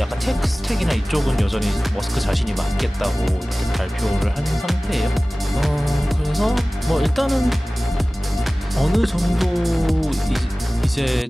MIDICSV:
0, 0, Header, 1, 4, 480
1, 0, Start_track
1, 0, Key_signature, -2, "minor"
1, 0, Tempo, 472441
1, 1409, Time_signature, 4, 2, 24, 8
1, 11402, End_track
2, 0, Start_track
2, 0, Title_t, "String section"
2, 0, Program_c, 0, 48
2, 0, Note_on_c, 0, 62, 70
2, 0, Note_on_c, 0, 67, 71
2, 0, Note_on_c, 0, 77, 84
2, 11402, Note_off_c, 0, 62, 0
2, 11402, Note_off_c, 0, 67, 0
2, 11402, Note_off_c, 0, 77, 0
2, 11402, End_track
3, 0, Start_track
3, 0, Title_t, "Wobble bass"
3, 0, Program_c, 1, 39
3, 0, Note_on_c, 1, 34, 101
3, 327, Note_off_c, 1, 34, 0
3, 350, Note_on_c, 1, 29, 99
3, 567, Note_off_c, 1, 29, 0
3, 589, Note_on_c, 1, 31, 98
3, 807, Note_off_c, 1, 31, 0
3, 829, Note_on_c, 1, 34, 96
3, 913, Note_off_c, 1, 34, 0
3, 929, Note_on_c, 1, 31, 100
3, 1393, Note_off_c, 1, 31, 0
3, 1408, Note_on_c, 1, 31, 94
3, 1767, Note_off_c, 1, 31, 0
3, 1790, Note_on_c, 1, 34, 98
3, 2247, Note_off_c, 1, 34, 0
3, 2270, Note_on_c, 1, 31, 100
3, 2727, Note_off_c, 1, 31, 0
3, 2749, Note_on_c, 1, 31, 93
3, 3073, Note_off_c, 1, 31, 0
3, 3089, Note_on_c, 1, 34, 104
3, 3207, Note_off_c, 1, 34, 0
3, 3230, Note_on_c, 1, 34, 102
3, 3688, Note_off_c, 1, 34, 0
3, 3710, Note_on_c, 1, 34, 97
3, 4168, Note_off_c, 1, 34, 0
3, 4191, Note_on_c, 1, 31, 99
3, 4408, Note_off_c, 1, 31, 0
3, 4431, Note_on_c, 1, 34, 93
3, 4648, Note_off_c, 1, 34, 0
3, 4910, Note_on_c, 1, 31, 93
3, 4993, Note_off_c, 1, 31, 0
3, 5009, Note_on_c, 1, 34, 98
3, 5233, Note_off_c, 1, 34, 0
3, 5248, Note_on_c, 1, 31, 97
3, 5607, Note_off_c, 1, 31, 0
3, 5628, Note_on_c, 1, 34, 98
3, 6087, Note_off_c, 1, 34, 0
3, 6109, Note_on_c, 1, 31, 98
3, 6567, Note_off_c, 1, 31, 0
3, 6588, Note_on_c, 1, 31, 95
3, 6912, Note_off_c, 1, 31, 0
3, 6927, Note_on_c, 1, 34, 101
3, 7047, Note_off_c, 1, 34, 0
3, 7069, Note_on_c, 1, 34, 102
3, 7527, Note_off_c, 1, 34, 0
3, 7549, Note_on_c, 1, 34, 98
3, 8007, Note_off_c, 1, 34, 0
3, 8030, Note_on_c, 1, 29, 99
3, 8247, Note_off_c, 1, 29, 0
3, 8269, Note_on_c, 1, 31, 97
3, 8487, Note_off_c, 1, 31, 0
3, 8509, Note_on_c, 1, 34, 100
3, 8592, Note_off_c, 1, 34, 0
3, 8608, Note_on_c, 1, 31, 98
3, 9072, Note_off_c, 1, 31, 0
3, 9088, Note_on_c, 1, 31, 96
3, 9447, Note_off_c, 1, 31, 0
3, 9469, Note_on_c, 1, 34, 99
3, 9927, Note_off_c, 1, 34, 0
3, 9948, Note_on_c, 1, 31, 95
3, 10406, Note_off_c, 1, 31, 0
3, 10428, Note_on_c, 1, 31, 97
3, 10752, Note_off_c, 1, 31, 0
3, 10768, Note_on_c, 1, 34, 99
3, 10887, Note_off_c, 1, 34, 0
3, 10908, Note_on_c, 1, 34, 101
3, 11366, Note_off_c, 1, 34, 0
3, 11402, End_track
4, 0, Start_track
4, 0, Title_t, "Drums"
4, 108, Note_on_c, 9, 42, 54
4, 115, Note_on_c, 9, 82, 26
4, 206, Note_on_c, 9, 46, 108
4, 210, Note_off_c, 9, 42, 0
4, 210, Note_off_c, 9, 82, 0
4, 210, Note_on_c, 9, 82, 104
4, 308, Note_off_c, 9, 46, 0
4, 312, Note_off_c, 9, 82, 0
4, 350, Note_on_c, 9, 82, 38
4, 448, Note_on_c, 9, 36, 124
4, 448, Note_on_c, 9, 42, 81
4, 451, Note_off_c, 9, 82, 0
4, 451, Note_on_c, 9, 82, 59
4, 549, Note_off_c, 9, 42, 0
4, 550, Note_off_c, 9, 36, 0
4, 553, Note_off_c, 9, 82, 0
4, 589, Note_on_c, 9, 42, 57
4, 591, Note_on_c, 9, 82, 25
4, 685, Note_off_c, 9, 82, 0
4, 685, Note_on_c, 9, 82, 104
4, 688, Note_on_c, 9, 46, 112
4, 690, Note_off_c, 9, 42, 0
4, 787, Note_off_c, 9, 82, 0
4, 789, Note_off_c, 9, 46, 0
4, 828, Note_on_c, 9, 42, 38
4, 835, Note_on_c, 9, 82, 43
4, 926, Note_on_c, 9, 39, 127
4, 927, Note_off_c, 9, 42, 0
4, 927, Note_on_c, 9, 42, 85
4, 928, Note_on_c, 9, 36, 117
4, 932, Note_off_c, 9, 82, 0
4, 932, Note_on_c, 9, 82, 51
4, 1028, Note_off_c, 9, 39, 0
4, 1029, Note_off_c, 9, 42, 0
4, 1030, Note_off_c, 9, 36, 0
4, 1033, Note_off_c, 9, 82, 0
4, 1067, Note_on_c, 9, 42, 53
4, 1071, Note_on_c, 9, 82, 28
4, 1165, Note_on_c, 9, 46, 106
4, 1167, Note_off_c, 9, 82, 0
4, 1167, Note_on_c, 9, 82, 87
4, 1169, Note_off_c, 9, 42, 0
4, 1267, Note_off_c, 9, 46, 0
4, 1269, Note_off_c, 9, 82, 0
4, 1311, Note_on_c, 9, 82, 44
4, 1406, Note_on_c, 9, 42, 82
4, 1407, Note_off_c, 9, 82, 0
4, 1407, Note_on_c, 9, 82, 61
4, 1408, Note_on_c, 9, 36, 127
4, 1507, Note_off_c, 9, 42, 0
4, 1509, Note_off_c, 9, 82, 0
4, 1510, Note_off_c, 9, 36, 0
4, 1548, Note_on_c, 9, 42, 49
4, 1551, Note_on_c, 9, 82, 30
4, 1646, Note_on_c, 9, 46, 117
4, 1649, Note_off_c, 9, 82, 0
4, 1649, Note_on_c, 9, 82, 92
4, 1650, Note_off_c, 9, 42, 0
4, 1748, Note_off_c, 9, 46, 0
4, 1751, Note_off_c, 9, 82, 0
4, 1795, Note_on_c, 9, 82, 44
4, 1886, Note_on_c, 9, 39, 127
4, 1887, Note_off_c, 9, 82, 0
4, 1887, Note_on_c, 9, 42, 80
4, 1887, Note_on_c, 9, 82, 56
4, 1888, Note_on_c, 9, 36, 123
4, 1987, Note_off_c, 9, 39, 0
4, 1988, Note_off_c, 9, 42, 0
4, 1988, Note_off_c, 9, 82, 0
4, 1990, Note_off_c, 9, 36, 0
4, 2029, Note_on_c, 9, 42, 53
4, 2029, Note_on_c, 9, 82, 28
4, 2123, Note_off_c, 9, 82, 0
4, 2123, Note_on_c, 9, 82, 101
4, 2128, Note_on_c, 9, 46, 111
4, 2130, Note_off_c, 9, 42, 0
4, 2225, Note_off_c, 9, 82, 0
4, 2230, Note_off_c, 9, 46, 0
4, 2263, Note_on_c, 9, 82, 39
4, 2365, Note_off_c, 9, 82, 0
4, 2368, Note_on_c, 9, 36, 127
4, 2368, Note_on_c, 9, 42, 80
4, 2372, Note_on_c, 9, 82, 55
4, 2469, Note_off_c, 9, 42, 0
4, 2470, Note_off_c, 9, 36, 0
4, 2474, Note_off_c, 9, 82, 0
4, 2509, Note_on_c, 9, 42, 56
4, 2513, Note_on_c, 9, 82, 24
4, 2608, Note_on_c, 9, 46, 116
4, 2609, Note_off_c, 9, 82, 0
4, 2609, Note_on_c, 9, 82, 91
4, 2611, Note_off_c, 9, 42, 0
4, 2709, Note_off_c, 9, 46, 0
4, 2710, Note_off_c, 9, 82, 0
4, 2747, Note_on_c, 9, 82, 41
4, 2749, Note_on_c, 9, 42, 37
4, 2842, Note_off_c, 9, 82, 0
4, 2842, Note_on_c, 9, 82, 52
4, 2848, Note_off_c, 9, 42, 0
4, 2848, Note_on_c, 9, 36, 118
4, 2848, Note_on_c, 9, 39, 127
4, 2848, Note_on_c, 9, 42, 81
4, 2944, Note_off_c, 9, 82, 0
4, 2949, Note_off_c, 9, 39, 0
4, 2950, Note_off_c, 9, 36, 0
4, 2950, Note_off_c, 9, 42, 0
4, 2989, Note_on_c, 9, 42, 52
4, 2989, Note_on_c, 9, 82, 28
4, 3088, Note_on_c, 9, 46, 107
4, 3090, Note_off_c, 9, 82, 0
4, 3091, Note_off_c, 9, 42, 0
4, 3094, Note_on_c, 9, 82, 95
4, 3189, Note_off_c, 9, 46, 0
4, 3196, Note_off_c, 9, 82, 0
4, 3228, Note_on_c, 9, 82, 39
4, 3329, Note_on_c, 9, 36, 127
4, 3329, Note_on_c, 9, 42, 80
4, 3330, Note_off_c, 9, 82, 0
4, 3333, Note_on_c, 9, 82, 59
4, 3430, Note_off_c, 9, 36, 0
4, 3430, Note_off_c, 9, 42, 0
4, 3435, Note_off_c, 9, 82, 0
4, 3469, Note_on_c, 9, 42, 50
4, 3474, Note_on_c, 9, 82, 27
4, 3569, Note_on_c, 9, 46, 111
4, 3571, Note_off_c, 9, 42, 0
4, 3575, Note_off_c, 9, 82, 0
4, 3575, Note_on_c, 9, 82, 95
4, 3671, Note_off_c, 9, 46, 0
4, 3677, Note_off_c, 9, 82, 0
4, 3706, Note_on_c, 9, 82, 41
4, 3807, Note_off_c, 9, 82, 0
4, 3808, Note_on_c, 9, 36, 125
4, 3809, Note_on_c, 9, 39, 118
4, 3810, Note_on_c, 9, 42, 77
4, 3816, Note_on_c, 9, 82, 59
4, 3910, Note_off_c, 9, 36, 0
4, 3910, Note_off_c, 9, 39, 0
4, 3911, Note_off_c, 9, 42, 0
4, 3917, Note_off_c, 9, 82, 0
4, 3948, Note_on_c, 9, 82, 28
4, 3951, Note_on_c, 9, 42, 52
4, 4049, Note_on_c, 9, 46, 114
4, 4050, Note_off_c, 9, 82, 0
4, 4050, Note_on_c, 9, 82, 86
4, 4053, Note_off_c, 9, 42, 0
4, 4150, Note_off_c, 9, 46, 0
4, 4152, Note_off_c, 9, 82, 0
4, 4194, Note_on_c, 9, 82, 39
4, 4281, Note_off_c, 9, 82, 0
4, 4281, Note_on_c, 9, 82, 53
4, 4288, Note_on_c, 9, 36, 121
4, 4288, Note_on_c, 9, 42, 76
4, 4382, Note_off_c, 9, 82, 0
4, 4390, Note_off_c, 9, 36, 0
4, 4390, Note_off_c, 9, 42, 0
4, 4430, Note_on_c, 9, 42, 52
4, 4432, Note_on_c, 9, 82, 28
4, 4529, Note_on_c, 9, 46, 110
4, 4532, Note_off_c, 9, 42, 0
4, 4533, Note_off_c, 9, 82, 0
4, 4533, Note_on_c, 9, 82, 93
4, 4631, Note_off_c, 9, 46, 0
4, 4634, Note_off_c, 9, 82, 0
4, 4670, Note_on_c, 9, 82, 36
4, 4671, Note_on_c, 9, 42, 35
4, 4768, Note_on_c, 9, 36, 121
4, 4768, Note_on_c, 9, 39, 123
4, 4769, Note_off_c, 9, 42, 0
4, 4769, Note_on_c, 9, 42, 76
4, 4772, Note_off_c, 9, 82, 0
4, 4774, Note_on_c, 9, 82, 53
4, 4870, Note_off_c, 9, 36, 0
4, 4870, Note_off_c, 9, 39, 0
4, 4871, Note_off_c, 9, 42, 0
4, 4875, Note_off_c, 9, 82, 0
4, 4907, Note_on_c, 9, 82, 28
4, 4910, Note_on_c, 9, 42, 51
4, 5000, Note_off_c, 9, 82, 0
4, 5000, Note_on_c, 9, 82, 92
4, 5009, Note_on_c, 9, 46, 105
4, 5011, Note_off_c, 9, 42, 0
4, 5102, Note_off_c, 9, 82, 0
4, 5110, Note_off_c, 9, 46, 0
4, 5147, Note_on_c, 9, 82, 40
4, 5248, Note_on_c, 9, 36, 127
4, 5249, Note_off_c, 9, 82, 0
4, 5249, Note_on_c, 9, 42, 79
4, 5256, Note_on_c, 9, 82, 48
4, 5350, Note_off_c, 9, 36, 0
4, 5351, Note_off_c, 9, 42, 0
4, 5357, Note_off_c, 9, 82, 0
4, 5389, Note_on_c, 9, 42, 51
4, 5396, Note_on_c, 9, 82, 29
4, 5488, Note_on_c, 9, 46, 107
4, 5491, Note_off_c, 9, 42, 0
4, 5493, Note_off_c, 9, 82, 0
4, 5493, Note_on_c, 9, 82, 85
4, 5590, Note_off_c, 9, 46, 0
4, 5595, Note_off_c, 9, 82, 0
4, 5627, Note_on_c, 9, 82, 37
4, 5724, Note_off_c, 9, 82, 0
4, 5724, Note_on_c, 9, 82, 47
4, 5727, Note_on_c, 9, 39, 122
4, 5728, Note_on_c, 9, 36, 116
4, 5728, Note_on_c, 9, 42, 81
4, 5825, Note_off_c, 9, 82, 0
4, 5829, Note_off_c, 9, 39, 0
4, 5829, Note_off_c, 9, 42, 0
4, 5830, Note_off_c, 9, 36, 0
4, 5869, Note_on_c, 9, 42, 53
4, 5872, Note_on_c, 9, 82, 28
4, 5963, Note_off_c, 9, 82, 0
4, 5963, Note_on_c, 9, 82, 97
4, 5968, Note_on_c, 9, 46, 101
4, 5971, Note_off_c, 9, 42, 0
4, 6065, Note_off_c, 9, 82, 0
4, 6069, Note_off_c, 9, 46, 0
4, 6114, Note_on_c, 9, 82, 42
4, 6208, Note_off_c, 9, 82, 0
4, 6208, Note_on_c, 9, 36, 117
4, 6208, Note_on_c, 9, 42, 72
4, 6208, Note_on_c, 9, 82, 50
4, 6309, Note_off_c, 9, 36, 0
4, 6309, Note_off_c, 9, 42, 0
4, 6310, Note_off_c, 9, 82, 0
4, 6349, Note_on_c, 9, 42, 53
4, 6357, Note_on_c, 9, 82, 27
4, 6447, Note_on_c, 9, 46, 109
4, 6450, Note_off_c, 9, 42, 0
4, 6451, Note_off_c, 9, 82, 0
4, 6451, Note_on_c, 9, 82, 101
4, 6549, Note_off_c, 9, 46, 0
4, 6553, Note_off_c, 9, 82, 0
4, 6589, Note_on_c, 9, 42, 36
4, 6597, Note_on_c, 9, 82, 36
4, 6685, Note_off_c, 9, 82, 0
4, 6685, Note_on_c, 9, 82, 57
4, 6687, Note_on_c, 9, 39, 118
4, 6688, Note_off_c, 9, 42, 0
4, 6688, Note_on_c, 9, 36, 115
4, 6688, Note_on_c, 9, 42, 80
4, 6787, Note_off_c, 9, 82, 0
4, 6789, Note_off_c, 9, 36, 0
4, 6789, Note_off_c, 9, 39, 0
4, 6789, Note_off_c, 9, 42, 0
4, 6829, Note_on_c, 9, 42, 53
4, 6830, Note_on_c, 9, 82, 26
4, 6928, Note_on_c, 9, 46, 105
4, 6929, Note_off_c, 9, 82, 0
4, 6929, Note_on_c, 9, 82, 91
4, 6931, Note_off_c, 9, 42, 0
4, 7029, Note_off_c, 9, 46, 0
4, 7030, Note_off_c, 9, 82, 0
4, 7070, Note_on_c, 9, 82, 37
4, 7167, Note_on_c, 9, 36, 121
4, 7167, Note_on_c, 9, 42, 81
4, 7172, Note_off_c, 9, 82, 0
4, 7172, Note_on_c, 9, 82, 54
4, 7268, Note_off_c, 9, 42, 0
4, 7269, Note_off_c, 9, 36, 0
4, 7274, Note_off_c, 9, 82, 0
4, 7307, Note_on_c, 9, 82, 24
4, 7308, Note_on_c, 9, 42, 49
4, 7406, Note_off_c, 9, 82, 0
4, 7406, Note_on_c, 9, 82, 86
4, 7407, Note_on_c, 9, 46, 104
4, 7410, Note_off_c, 9, 42, 0
4, 7508, Note_off_c, 9, 82, 0
4, 7509, Note_off_c, 9, 46, 0
4, 7552, Note_on_c, 9, 82, 38
4, 7646, Note_off_c, 9, 82, 0
4, 7646, Note_on_c, 9, 39, 111
4, 7646, Note_on_c, 9, 82, 46
4, 7647, Note_on_c, 9, 42, 82
4, 7648, Note_on_c, 9, 36, 119
4, 7748, Note_off_c, 9, 39, 0
4, 7748, Note_off_c, 9, 42, 0
4, 7748, Note_off_c, 9, 82, 0
4, 7749, Note_off_c, 9, 36, 0
4, 7789, Note_on_c, 9, 42, 55
4, 7792, Note_on_c, 9, 82, 25
4, 7886, Note_on_c, 9, 46, 103
4, 7890, Note_off_c, 9, 42, 0
4, 7892, Note_off_c, 9, 82, 0
4, 7892, Note_on_c, 9, 82, 85
4, 7988, Note_off_c, 9, 46, 0
4, 7993, Note_off_c, 9, 82, 0
4, 8035, Note_on_c, 9, 82, 38
4, 8125, Note_off_c, 9, 82, 0
4, 8125, Note_on_c, 9, 82, 54
4, 8127, Note_on_c, 9, 42, 78
4, 8128, Note_on_c, 9, 36, 115
4, 8227, Note_off_c, 9, 82, 0
4, 8229, Note_off_c, 9, 36, 0
4, 8229, Note_off_c, 9, 42, 0
4, 8269, Note_on_c, 9, 42, 54
4, 8272, Note_on_c, 9, 82, 22
4, 8367, Note_off_c, 9, 82, 0
4, 8367, Note_on_c, 9, 46, 106
4, 8367, Note_on_c, 9, 82, 89
4, 8370, Note_off_c, 9, 42, 0
4, 8468, Note_off_c, 9, 82, 0
4, 8469, Note_off_c, 9, 46, 0
4, 8508, Note_on_c, 9, 42, 37
4, 8519, Note_on_c, 9, 82, 39
4, 8606, Note_on_c, 9, 39, 121
4, 8607, Note_off_c, 9, 42, 0
4, 8607, Note_on_c, 9, 42, 86
4, 8608, Note_on_c, 9, 36, 112
4, 8617, Note_off_c, 9, 82, 0
4, 8617, Note_on_c, 9, 82, 50
4, 8708, Note_off_c, 9, 39, 0
4, 8709, Note_off_c, 9, 36, 0
4, 8709, Note_off_c, 9, 42, 0
4, 8719, Note_off_c, 9, 82, 0
4, 8748, Note_on_c, 9, 82, 26
4, 8749, Note_on_c, 9, 42, 55
4, 8848, Note_on_c, 9, 46, 102
4, 8849, Note_off_c, 9, 82, 0
4, 8849, Note_on_c, 9, 82, 93
4, 8850, Note_off_c, 9, 42, 0
4, 8949, Note_off_c, 9, 46, 0
4, 8950, Note_off_c, 9, 82, 0
4, 8995, Note_on_c, 9, 82, 39
4, 9084, Note_off_c, 9, 82, 0
4, 9084, Note_on_c, 9, 82, 53
4, 9088, Note_on_c, 9, 36, 119
4, 9088, Note_on_c, 9, 42, 90
4, 9185, Note_off_c, 9, 82, 0
4, 9190, Note_off_c, 9, 36, 0
4, 9190, Note_off_c, 9, 42, 0
4, 9226, Note_on_c, 9, 82, 26
4, 9229, Note_on_c, 9, 42, 55
4, 9328, Note_off_c, 9, 82, 0
4, 9328, Note_on_c, 9, 46, 105
4, 9331, Note_off_c, 9, 42, 0
4, 9332, Note_on_c, 9, 82, 83
4, 9429, Note_off_c, 9, 46, 0
4, 9433, Note_off_c, 9, 82, 0
4, 9471, Note_on_c, 9, 82, 36
4, 9567, Note_on_c, 9, 39, 114
4, 9568, Note_on_c, 9, 36, 114
4, 9568, Note_on_c, 9, 42, 85
4, 9570, Note_off_c, 9, 82, 0
4, 9570, Note_on_c, 9, 82, 43
4, 9669, Note_off_c, 9, 36, 0
4, 9669, Note_off_c, 9, 39, 0
4, 9669, Note_off_c, 9, 42, 0
4, 9672, Note_off_c, 9, 82, 0
4, 9707, Note_on_c, 9, 82, 25
4, 9710, Note_on_c, 9, 42, 55
4, 9803, Note_off_c, 9, 82, 0
4, 9803, Note_on_c, 9, 82, 91
4, 9807, Note_on_c, 9, 46, 98
4, 9811, Note_off_c, 9, 42, 0
4, 9905, Note_off_c, 9, 82, 0
4, 9909, Note_off_c, 9, 46, 0
4, 9954, Note_on_c, 9, 82, 39
4, 10048, Note_off_c, 9, 82, 0
4, 10048, Note_on_c, 9, 36, 117
4, 10048, Note_on_c, 9, 42, 85
4, 10048, Note_on_c, 9, 82, 53
4, 10149, Note_off_c, 9, 36, 0
4, 10149, Note_off_c, 9, 42, 0
4, 10150, Note_off_c, 9, 82, 0
4, 10189, Note_on_c, 9, 42, 57
4, 10192, Note_on_c, 9, 82, 24
4, 10288, Note_off_c, 9, 82, 0
4, 10288, Note_on_c, 9, 46, 105
4, 10288, Note_on_c, 9, 82, 88
4, 10291, Note_off_c, 9, 42, 0
4, 10390, Note_off_c, 9, 46, 0
4, 10390, Note_off_c, 9, 82, 0
4, 10422, Note_on_c, 9, 82, 36
4, 10429, Note_on_c, 9, 42, 42
4, 10524, Note_off_c, 9, 82, 0
4, 10528, Note_on_c, 9, 36, 110
4, 10528, Note_on_c, 9, 39, 120
4, 10529, Note_off_c, 9, 42, 0
4, 10529, Note_on_c, 9, 42, 89
4, 10532, Note_on_c, 9, 82, 53
4, 10629, Note_off_c, 9, 36, 0
4, 10629, Note_off_c, 9, 39, 0
4, 10630, Note_off_c, 9, 42, 0
4, 10633, Note_off_c, 9, 82, 0
4, 10659, Note_on_c, 9, 82, 23
4, 10670, Note_on_c, 9, 42, 55
4, 10761, Note_off_c, 9, 82, 0
4, 10768, Note_on_c, 9, 46, 101
4, 10769, Note_on_c, 9, 82, 87
4, 10771, Note_off_c, 9, 42, 0
4, 10870, Note_off_c, 9, 46, 0
4, 10871, Note_off_c, 9, 82, 0
4, 10912, Note_on_c, 9, 82, 39
4, 11008, Note_on_c, 9, 36, 118
4, 11008, Note_on_c, 9, 42, 87
4, 11012, Note_off_c, 9, 82, 0
4, 11012, Note_on_c, 9, 82, 55
4, 11109, Note_off_c, 9, 36, 0
4, 11110, Note_off_c, 9, 42, 0
4, 11114, Note_off_c, 9, 82, 0
4, 11149, Note_on_c, 9, 82, 28
4, 11150, Note_on_c, 9, 42, 57
4, 11249, Note_on_c, 9, 46, 102
4, 11251, Note_off_c, 9, 82, 0
4, 11252, Note_off_c, 9, 42, 0
4, 11252, Note_on_c, 9, 82, 93
4, 11350, Note_off_c, 9, 46, 0
4, 11354, Note_off_c, 9, 82, 0
4, 11402, End_track
0, 0, End_of_file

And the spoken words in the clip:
약간 tech stack이나 이쪽은 여전히 머스크 자신이 맡겠다고 이렇게 발표를 한 상태예요. 어, 그래서 뭐 일단은 어느 정도 이제, 이제